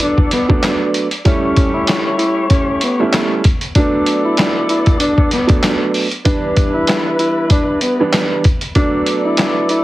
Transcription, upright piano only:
0.00 0.34 F#3 loud
0.00 0.34 A3 medium
0.00 0.34 B3 medium
0.00 0.34 D4 loud
0.48 1.06 F#3 medium
0.48 1.06 A3 medium
0.48 1.06 B3 loud
0.48 1.06 D4 loud
1.25 2.83 G3 loud
1.25 2.84 A3 medium
1.25 2.84 C#4 medium
1.25 2.84 E4 loud
2.99 3.41 G3 loud
2.99 3.41 A3 medium
2.99 3.42 C#4 medium
2.99 3.42 E4 loud
3.77 5.35 F#3 medium
3.77 5.35 A3 medium
3.77 5.35 B3 medium
3.77 5.35 D4 loud
5.47 6.05 F#3 loud
5.47 6.05 A3 medium
5.47 6.05 B3 medium
5.47 6.05 D4 loud
6.25 7.83 E3 medium
6.25 7.84 G3 medium
6.25 7.84 B3 medium
6.25 7.84 D4 loud
8.00 8.41 E3 medium
8.00 8.42 G3 medium
8.00 8.42 B3 medium
8.00 8.42 D4 loud
8.76 9.84 F#3 loud
8.76 9.84 A3 medium
8.76 9.84 B3 medium
8.76 9.84 D4 loud

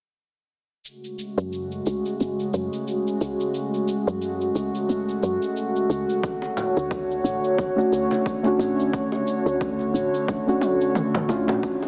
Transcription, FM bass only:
1.38 1.82 F#2 medium
1.87 2.02 C#2 medium
2.21 2.48 F#1 medium
2.54 2.69 F#2 medium
3.21 3.37 C#2 medium
4.07 4.51 F#2 medium
4.55 4.71 C#2 medium
4.89 5.18 F#1 medium
5.23 5.39 F#2 medium
5.90 6.06 C#2 medium
6.77 7.21 D2 medium
7.24 7.40 A1 medium
7.59 7.87 D1 medium
7.92 8.08 D2 medium
8.59 8.75 A1 medium
9.46 9.90 D2 medium
9.94 10.10 A1 medium
10.29 10.57 D1 medium
11.30 11.46 A1 medium
11.49 11.61 A1 medium

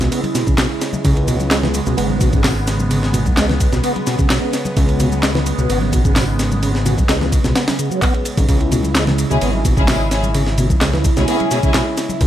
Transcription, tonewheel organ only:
0.01 0.10 B2 medium
0.11 0.21 B3 medium
0.35 0.44 B2 loud
0.47 0.55 C#3 medium
0.58 0.67 B2 medium
1.05 1.14 C#3 medium
1.28 1.37 B2 loud
1.51 1.60 G#3 loud
1.63 1.68 E3 medium
1.87 1.96 B2 medium
1.97 2.07 B3 medium
2.21 2.30 B2 loud
2.33 2.41 C#3 medium
2.44 2.53 B2 medium
2.90 3.00 C#3 medium
3.14 3.23 B2 loud
3.37 3.46 G#3 loud
3.49 3.54 E3 medium
3.72 3.82 B2 medium
3.83 3.93 B3 medium
4.07 4.16 B2 loud
4.19 4.27 C#3 medium
4.30 4.39 B2 medium
4.76 4.86 C#3 medium
5.00 5.09 B2 loud
5.23 5.32 G#3 loud
5.35 5.40 E3 medium
5.58 5.68 B2 medium
5.69 5.79 B3 medium
5.93 6.02 B2 loud
6.05 6.13 C#3 medium
6.16 6.25 B2 medium
6.62 6.72 C#3 medium
6.85 6.95 B2 loud
7.09 7.18 G#3 loud
7.21 7.26 E3 medium
7.44 7.54 B2 medium
7.55 7.65 B3 medium
7.79 7.90 C#3 medium
7.91 8.01 F#3 medium
8.02 8.14 B3 medium
8.38 8.46 C#3 medium
8.49 8.58 C#3 medium
8.72 8.81 B2 loud
8.95 9.05 G#3 loud
9.07 9.12 E3 medium
9.30 9.41 B2 medium
9.42 9.51 B3 medium
9.65 9.74 B2 loud
9.77 9.86 C#3 medium
9.88 9.98 B2 medium
10.35 10.44 C#3 medium
10.58 10.67 B2 loud
10.81 10.91 G#3 loud
10.94 10.99 E3 medium
11.17 11.27 B2 medium
11.28 11.37 B3 medium
11.51 11.60 B2 loud
11.63 11.72 C#3 medium
11.74 11.84 B2 medium
12.21 12.26 C#3 medium

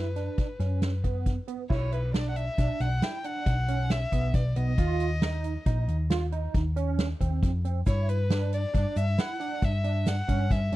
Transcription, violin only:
0.00 1.27 B4 medium
1.70 1.94 C#5 medium
1.92 2.14 B4 medium
2.14 2.28 D5 medium
2.29 2.38 F#5 medium
2.36 2.82 E5 medium
2.80 3.04 F#5 medium
3.03 3.26 G5 medium
3.25 3.92 F#5 loud
3.91 4.36 E5 medium
4.34 4.58 D5 medium
4.56 5.88 D#5 medium
7.87 8.10 C#5 medium
8.09 8.53 B4 medium
8.53 8.98 D5 medium
8.97 9.21 E5 medium
9.19 9.66 F#5 medium
9.64 10.09 E5 medium
10.08 10.53 F#5 medium
10.51 10.75 E5 medium

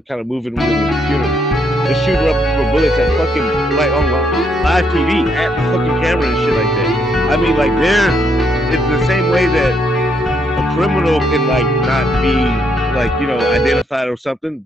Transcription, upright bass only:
0.56 1.31 D2 medium
1.51 2.11 B1 medium
2.14 3.04 A1 medium
3.07 3.52 D2 medium
3.54 3.99 C#2 medium
4.01 4.60 D2 medium
4.64 5.23 D2 loud
5.26 5.56 A1 medium
5.57 6.32 B1 medium
6.51 7.11 A1 medium
7.14 8.04 F#1 medium
8.08 8.55 B1 medium
8.55 8.99 A1 medium
9.01 9.61 B1 medium
9.64 10.23 B1 medium
10.26 10.56 C#2 medium
10.57 11.32 D2 medium
11.51 12.11 B1 medium
12.14 13.04 A1 medium
13.07 13.52 D2 medium
13.54 13.82 C#2 medium

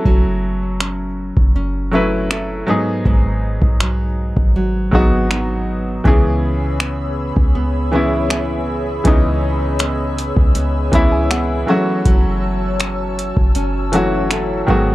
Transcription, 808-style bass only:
0.06 1.33 F#1 loud
1.37 2.64 F#1 loud
3.06 3.60 G#1 loud
3.62 4.34 B1 loud
4.37 4.91 G#1 loud
4.93 6.01 G#1 loud
6.05 7.33 C#2 loud
7.37 9.01 C#2 loud
9.05 10.33 C#2 loud
10.37 10.91 C#2 loud
10.93 11.65 C#2 loud
12.06 13.33 F#1 loud
13.37 14.64 F#1 loud
14.68 14.95 G#1 medium

